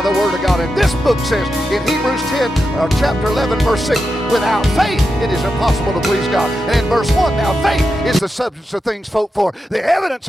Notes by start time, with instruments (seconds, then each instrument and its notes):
Already playing: fretless electric bass B1, steel-string acoustic guitar B2 F#3 C#4 D#4 B4, clean electric guitar F#3 D#4, cello D#4, tonewheel organ B4 D#5 F#5 C#6
0.12 clean electric guitar C#4, steel-string acoustic guitar D#4, closed hi-hat
0.47 clean electric guitar F#3, cello B3, steel-string acoustic guitar B4, kick, closed hi-hat
0.81 fretless electric bass B1, steel-string acoustic guitar B2, clean electric guitar F#3, cello C#4, tonewheel organ G#5, kick, closed hi-hat
1.17 clean electric guitar F#3, steel-string acoustic guitar D#4, closed hi-hat
1.52 steel-string acoustic guitar C#4, clean electric guitar D#4, closed hi-hat
1.86 clean electric guitar F#3, cello D#4, steel-string acoustic guitar B4, cross-stick, closed hi-hat
2.21 clean electric guitar C#4, steel-string acoustic guitar D#4, closed hi-hat
2.56 clean electric guitar F#3, steel-string acoustic guitar B4, kick, closed hi-hat
2.90 fretless electric bass B1, steel-string acoustic guitar B2, clean electric guitar F#3, cello B3, tonewheel organ G#4 F#5 B5, kick, closed hi-hat
3.25 clean electric guitar F#3, steel-string acoustic guitar D#4, closed hi-hat
3.60 clean electric guitar D#4, kick, closed hi-hat
3.94 clean electric guitar F#3, cello B3, steel-string acoustic guitar G#4, cross-stick, closed hi-hat
4.30 steel-string acoustic guitar D#4, closed hi-hat
4.64 clean electric guitar F#3, cello G#3, steel-string acoustic guitar G#4, kick, closed hi-hat
4.98 fretless electric bass B1, steel-string acoustic guitar B2, clean electric guitar F#3, cello A#3, kick, closed hi-hat
5.33 clean electric guitar F#3, steel-string acoustic guitar D#4, closed hi-hat
5.68 clean electric guitar D#4, kick, closed hi-hat
6.03 clean electric guitar F#3, cello B3, steel-string acoustic guitar G#4, cross-stick, closed hi-hat
6.37 clean electric guitar B3, steel-string acoustic guitar D#4, closed hi-hat
6.73 clean electric guitar F#3, steel-string acoustic guitar G#4, kick, closed hi-hat
7.07 fretless electric bass C#2, steel-string acoustic guitar C#3, clean electric guitar E3, cello E4, tonewheel organ G#4 C#5 D#5 C#6, kick, closed hi-hat
7.43 clean electric guitar E3, steel-string acoustic guitar D#4, closed hi-hat
7.78 steel-string acoustic guitar C#4, clean electric guitar D#4, kick, closed hi-hat
8.13 clean electric guitar E3, cello E4, steel-string acoustic guitar G#4, snare, closed hi-hat